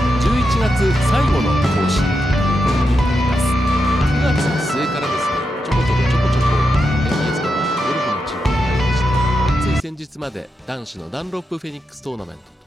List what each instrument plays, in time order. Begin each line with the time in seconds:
Already playing: picked electric bass B1, distorted electric guitar B2 B3, lead electric guitar D5
0.25 picked electric bass B0, distorted electric guitar B1 B2, kick, crash
0.42 lead electric guitar C#5
0.61 lead electric guitar F#5
0.94 lead electric guitar D5, crash
1.28 picked electric bass D1, distorted electric guitar D2 D3, lead electric guitar D5, kick
1.62 picked electric bass F#1, distorted electric guitar F#2 F#3, lead electric guitar E5, snare, crash
1.96 picked electric bass C#1, distorted electric guitar C#2 C#3, lead electric guitar F#5, kick
2.30 picked electric bass G1, distorted electric guitar G2 G3, lead electric guitar D5, kick
2.65 picked electric bass B1, distorted electric guitar B2 B3, snare
2.81 floor tom
2.99 picked electric bass B0, distorted electric guitar B1 B2, tonewheel organ B3 F#4 D5, lead electric guitar B4, kick, crash
3.33 lead electric guitar D5
3.67 crash
4.01 picked electric bass D1, distorted electric guitar D2 D3, lead electric guitar F#5, kick
4.35 snare, crash
4.70 lead electric guitar E5
5.03 lead electric guitar D5, crash
5.72 picked electric bass B0, distorted electric guitar B1 B2, lead electric guitar B4, kick, crash
6.06 lead electric guitar D5
6.41 crash
6.74 picked electric bass D1, distorted electric guitar D2 D3, lead electric guitar F#5, kick
7.09 snare, crash
7.44 lead electric guitar E5
7.63 snare
7.77 lead electric guitar D5, crash
8.45 picked electric bass B0, distorted electric guitar B1 B2, lead electric guitar A4, kick, crash
8.80 lead electric guitar B4
9.14 crash
9.48 picked electric bass D1, distorted electric guitar D2 D3, lead electric guitar E5, kick